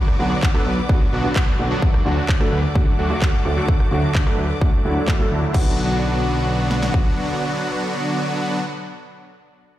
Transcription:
Already playing: supersaw synth D3 F#3 B3 D4 F#4, string section B4 D5 F#5 D6
0.08 cross-stick
0.19 analog synth bass B1, felt piano D3 F#3 B3 F#4, supersaw synth D3 F#3 B3 D4 F#4
0.43 kick, clap
0.54 felt piano D3 F#3 B3 A4, supersaw synth D3 F#3 B3 D4 B4, cross-stick
0.66 analog synth bass B1
0.89 felt piano D3 F#3 B3 F#4, supersaw synth D3 F#3 B3 D4 F#4, kick
1.13 analog synth bass B1, supersaw synth D3 F#3 B3 D4 F#4
1.24 felt piano D3 F#3 B3 F#4
1.36 supersaw synth D3 F#3 B3 D4 F#4, kick, clap
1.59 analog synth bass B1, felt piano D3 F#3 B3 F#4
1.71 supersaw synth D3 F#3 B3 D4 F#4
1.82 supersaw synth D3 F#3 A3 D4 F#4, string section A4 F#5 D6, kick
1.94 cross-stick
2.05 analog synth bass D2, felt piano D3 F#3 A3 F#4, supersaw synth D3 F#3 A3 D4 F#4
2.29 kick, clap
2.40 felt piano D3 F#3 A3 A4, supersaw synth D3 F#3 A3 D4 B4, cross-stick
2.52 analog synth bass D2
2.75 felt piano D3 F#3 A3 F#4, supersaw synth D3 F#3 A3 D4 F#4, kick
2.99 analog synth bass D2, supersaw synth D3 F#3 A3 D4 F#4
3.10 felt piano D3 F#3 A3 F#4
3.22 supersaw synth D3 F#3 A3 D4 F#4, kick, clap
3.45 analog synth bass D2, felt piano D3 F#3 A3 F#4
3.57 supersaw synth D3 F#3 A3 D4 F#4
3.68 supersaw synth D3 F#3 A3 D4 F#4, kick
3.80 cross-stick
3.91 analog synth bass D2, felt piano D3 F#3 A3 F#4, supersaw synth D3 F#3 A3 D4 F#4
4.15 kick, clap
4.26 felt piano D3 F#3 A3 A4, supersaw synth D3 F#3 A3 D4 B4, cross-stick
4.38 analog synth bass D2
4.61 felt piano D3 F#3 A3 F#4, supersaw synth D3 F#3 A3 D4 F#4, kick
4.84 analog synth bass D2, felt piano D3 F#3 A3 F#4, supersaw synth D3 F#3 A3 D4 E4
5.08 kick, clap
5.19 felt piano D3 F#3 A3 A4, supersaw synth D3 F#3 A3 D4 A4
5.31 analog synth bass D2, supersaw synth D3 F#3 A3 D4 E4
5.53 analog synth bass B1, string section B2 B3 D5 F#5, felt piano D3 F#3 B3 F#4, supersaw synth D3 F#3 B3 D4 F#4, kick, crash
6.71 snare
6.82 snare
6.94 kick

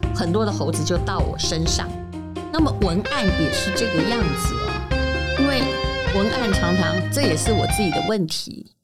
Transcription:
0.03 upright bass G#2, grand piano F4, kick, closed hi-hat
0.26 closed hi-hat
0.49 grand piano D#4, closed hi-hat
0.73 grand piano F4, closed hi-hat
0.96 upright bass G#2, grand piano G4, kick, closed hi-hat
1.19 upright bass D#2, kick, closed hi-hat
1.43 grand piano F4, closed hi-hat
1.66 upright bass F2, grand piano F4, kick, closed hi-hat
1.89 closed hi-hat
2.13 grand piano D#4, closed hi-hat
2.36 grand piano F4, closed hi-hat
2.59 upright bass G#2, grand piano G4, kick, closed hi-hat
2.82 kick, crash
3.06 lead electric guitar D5
3.28 upright bass F2, grand piano C4, kick, closed hi-hat
3.52 grand piano F4, closed hi-hat
3.60 lead electric guitar C5
3.75 grand piano F4, lead electric guitar C5, snare, closed hi-hat
3.98 grand piano G4, lead electric guitar A#4, snare, closed hi-hat
4.21 upright bass F3, lead electric guitar G#4, kick, closed hi-hat
4.45 upright bass C2, kick, closed hi-hat
4.68 grand piano F4, lead electric guitar G#4, closed hi-hat
4.91 upright bass D2, grand piano C4, lead electric guitar C5, kick, closed hi-hat
5.14 grand piano F4, closed hi-hat
5.38 grand piano F4, lead electric guitar D5, closed hi-hat
5.60 grand piano G4, lead electric guitar C5, snare, closed hi-hat
5.84 upright bass F2, kick, snare, closed hi-hat
6.07 upright bass F2, lead electric guitar C5, kick, closed hi-hat
6.30 grand piano F4, closed hi-hat
6.53 upright bass G#2, grand piano C4, lead electric guitar D#5, kick, closed hi-hat
6.77 grand piano D#4, closed hi-hat
7.00 grand piano D#4, closed hi-hat
7.23 grand piano F4, lead electric guitar D#5, snare, closed hi-hat
7.46 upright bass G#2, lead electric guitar F5, kick, closed hi-hat
7.70 upright bass D#2, lead electric guitar G5, kick, closed hi-hat
7.93 grand piano D#4, lead electric guitar F5, closed hi-hat

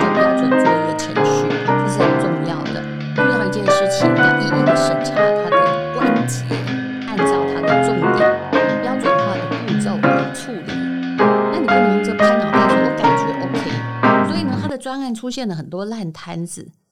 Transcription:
Already playing: upright bass G1, grand piano G#4 F5
0.00 grand piano F3 G#3 D#4 G4
0.14 upright bass G#1, grand piano D#5, kick, ride
0.18 grand piano G4
0.51 grand piano D#4 C5
0.64 upright bass A1, grand piano D#4 A#4, kick, hi-hat pedal, ride
1.00 ride
1.15 upright bass A#1, grand piano D3 A#3 C4 G#4, kick, ride
1.50 snare, ride
1.65 upright bass C2, grand piano A#4, kick, hi-hat pedal
1.69 grand piano D4
2.00 grand piano D3 A#3 C4 E4 G4 C5, snare, ride
2.15 upright bass E2
2.65 upright bass D2, kick, hi-hat pedal, ride
3.00 ride
3.15 upright bass C2, grand piano D4 B4, kick, ride
3.65 upright bass E2, grand piano G4 D5, kick, hi-hat pedal, ride
3.81 upright bass C2
3.97 upright bass B1, grand piano D3 B3 C4, kick, ride
4.02 grand piano E4
4.15 upright bass D2, grand piano B4 F#5, kick, ride
4.50 grand piano D3 B3 C4 D4, kick
4.66 upright bass E2, grand piano G4 E5, kick, hi-hat pedal, ride
5.00 muted upright bass stroke, ride
5.16 upright bass C#2, grand piano G#4 D#5, kick, ride
5.52 grand piano F4 C#5
5.66 upright bass D#2, kick, hi-hat pedal, ride
6.00 grand piano D#3 B3 C#4 F4, ride
6.16 upright bass B1, kick, ride
6.51 snare
6.66 upright bass G#1, kick, hi-hat pedal, ride
7.01 ride
7.17 upright bass F#1, grand piano C#4 G#4, kick, ride
7.63 upright bass F1, grand piano D#5
7.67 grand piano G#4 F5, kick, hi-hat pedal, ride
8.02 grand piano F3 G#3 A#3 F#4
8.17 upright bass F#1, grand piano F#4 D#5, kick, ride
8.53 grand piano D#4 C5, snare, ride
8.67 upright bass G#1, hi-hat pedal
9.01 muted upright bass stroke, snare
9.05 grand piano F4 C#5
9.18 upright bass A#1, kick, ride
9.34 snare
9.51 snare
9.68 upright bass C#2, kick, hi-hat pedal, ride
10.03 grand piano C#3 G3 C4 F4, ride
10.18 upright bass D#2, kick, ride
10.68 upright bass F2, kick, hi-hat pedal, ride
11.03 ride
11.18 upright bass G#2, grand piano C3 G#3 A#3 C4 G4 G#4, kick, ride
11.68 upright bass G2, grand piano G#4 F5, kick, hi-hat pedal, ride
12.18 upright bass G#2, grand piano G4 D#5, kick, ride
12.53 grand piano C3 G#3 A#3 G4, ride
12.68 upright bass F2, grand piano C5, kick, hi-hat pedal, ride
12.72 grand piano D#4
12.85 upright bass D#2
13.01 upright bass C2, grand piano A#4, snare, ride
13.07 grand piano C#4
13.18 upright bass D#2
13.34 upright bass C2
13.51 upright bass G#1, snare
13.69 upright bass A#2, kick, hi-hat pedal, ride
14.03 grand piano C3 G#3 A#3 G4, snare, ride
14.19 upright bass G2, floor tom
14.36 floor tom
14.53 floor tom

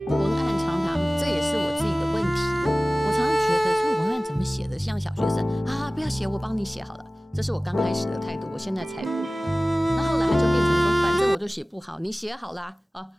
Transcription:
Already playing: clean electric guitar G4
0.07 fingered electric bass D2, grand piano D3 C4 D4 E5, tenor saxophone E4
0.12 grand piano A4
0.95 fingered electric bass E2, tenor saxophone D4
1.80 fingered electric bass D2, tenor saxophone E4
2.23 fingered electric bass C2, tenor saxophone F4
2.62 fingered electric bass D2, grand piano F3 C4 D4, tenor saxophone A4
2.66 grand piano E4 A4
4.35 fingered electric bass C2
4.78 fingered electric bass G1
5.17 fingered electric bass A1, grand piano G3 A3 C4
5.21 grand piano E4 A4
6.05 fingered electric bass C2
6.90 fingered electric bass A#1
7.33 fingered electric bass G1
7.73 fingered electric bass A1, grand piano G3 A3 C4
7.77 grand piano E4 A4
8.81 clean electric guitar G4
9.02 clean electric guitar C4 A4, tenor saxophone E4
9.23 clean electric guitar E4 C5
9.47 fingered electric bass G1
9.90 fingered electric bass C2
10.27 grand piano F3 A3 C4 D4
10.32 fingered electric bass D2, tenor saxophone F4, grand piano E5
11.19 tenor saxophone G4

